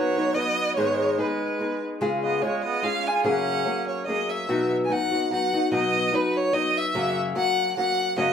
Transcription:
Already playing: nylon-string guitar F#3 B3 D#4 B4, trumpet F#3, violin C#5
0.17 nylon-string guitar B3 D#4 B4
0.34 nylon-string guitar F#3 B3 D#4 B4, trumpet B3, violin D#5
0.76 nylon-string guitar G#2 D#3 G#3 B3 D#4 G#4, trumpet G#3, violin C#5
1.18 nylon-string guitar G#3 B3 D#4 G#4, trumpet G#3, violin B4
1.59 nylon-string guitar G#3 B3 D#4 G#4
2.01 nylon-string guitar C#3 G#3 C#4 F4 G#4
2.23 trumpet B3, violin D#5
2.41 nylon-string guitar G#3 C#4 F4 G#4, trumpet G#3, violin C#5
2.64 trumpet B3, violin D#5
2.83 nylon-string guitar G#3 C#4 F4 G#4, trumpet C#4, violin F5
3.07 trumpet F4, violin G#5
3.24 nylon-string guitar F#2 C#3 F#3 A#3 C#4 G#4, trumpet C#4, violin F#5
3.65 nylon-string guitar F#3 A#3 C#4 G#4
3.88 violin C#5
4.06 nylon-string guitar F#3 A#3 C#4 G#4, violin D#5
4.30 violin E5
4.49 nylon-string guitar B2 F#3 B3 D#4 F#4
4.84 nylon-string guitar F#3, violin G#5
4.89 nylon-string guitar B3 D#4 F#4, violin F#5
5.11 nylon-string guitar B3 D#4 F#4
5.31 nylon-string guitar F#3 B3 D#4 F#4, violin F#5
5.53 nylon-string guitar B3 D#4 F#4
5.72 nylon-string guitar B2 F#3 B3 D#4 F#4, violin D#5
6.12 nylon-string guitar F#3 B3 D#4 F#4, violin B4
6.37 violin C#5
6.53 nylon-string guitar F#3 B3 D#4 F#4, violin D#5
6.77 violin E5
6.94 nylon-string guitar F#2 C#3 F#3 A#3 C#4 F#4
7.35 nylon-string guitar F#3 A#3 C#4 F#4, violin F#5
7.77 nylon-string guitar F#3 A#3 C#4 F#4, violin F#5
8.17 nylon-string guitar F#2 C#3 F#3 A#3 C#4 F#4, violin D#5

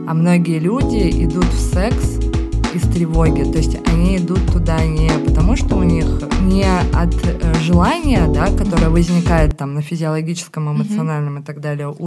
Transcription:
Already playing: fm electric piano E3 B3 D4 F#4 A4
0.80 fingered electric bass A1, fm electric piano B3 C#4 E4 G#4, kick, closed hi-hat
1.00 closed hi-hat
1.11 fingered electric bass A1, closed hi-hat
1.30 closed hi-hat
1.42 fingered electric bass G#1, snare, clap, closed hi-hat
1.60 closed hi-hat
1.72 kick, closed hi-hat
1.91 kick, snare, closed hi-hat
2.03 fingered electric bass A1, kick, closed hi-hat
2.21 closed hi-hat
2.33 kick, snare, closed hi-hat
2.52 fingered electric bass A1, closed hi-hat
2.64 snare, clap, closed hi-hat
2.83 fingered electric bass A2, kick, closed hi-hat
2.95 closed hi-hat
3.14 fingered electric bass G#1, closed hi-hat
3.25 fingered electric bass A1, fm electric piano B3 C#4 E4 G#4, kick, closed hi-hat
3.44 closed hi-hat
3.56 fingered electric bass A1, closed hi-hat
3.75 closed hi-hat
3.86 fingered electric bass G#1, snare, clap, closed hi-hat
4.05 closed hi-hat
4.17 closed hi-hat
4.35 kick, snare, closed hi-hat
4.48 fingered electric bass F#1, kick, closed hi-hat
4.66 closed hi-hat
4.78 kick, snare, closed hi-hat
4.97 fingered electric bass G#1, closed hi-hat
5.09 fm electric piano B3 C#4 E4 G#4, snare, clap, closed hi-hat
5.27 fingered electric bass A1, kick, closed hi-hat
5.40 fingered electric bass E1, kick, closed hi-hat
5.58 fingered electric bass D#1, closed hi-hat
5.70 fingered electric bass E1, fm electric piano B3 D4 F#4 A4, kick, closed hi-hat
5.89 closed hi-hat
6.01 fingered electric bass E1, closed hi-hat
6.20 closed hi-hat
6.31 fingered electric bass E1, snare, clap, closed hi-hat
6.51 closed hi-hat
6.62 kick, open hi-hat
6.81 kick, snare, closed hi-hat
6.93 fingered electric bass A1, kick, closed hi-hat
7.12 closed hi-hat
7.23 kick, snare, closed hi-hat
7.42 fingered electric bass A1, closed hi-hat
7.54 snare, clap, closed hi-hat
7.73 fingered electric bass E2, kick, closed hi-hat
7.85 open hi-hat
8.03 fingered electric bass D#1, closed hi-hat
8.15 fingered electric bass E1, fm electric piano B3 D4 F#4 A4, kick, closed hi-hat
8.34 closed hi-hat
8.46 fingered electric bass E1, closed hi-hat
8.65 closed hi-hat
8.77 fingered electric bass F#1, snare, clap, closed hi-hat
8.96 closed hi-hat
9.08 open hi-hat
9.26 kick, snare, closed hi-hat
9.38 fingered electric bass E1, kick, closed hi-hat

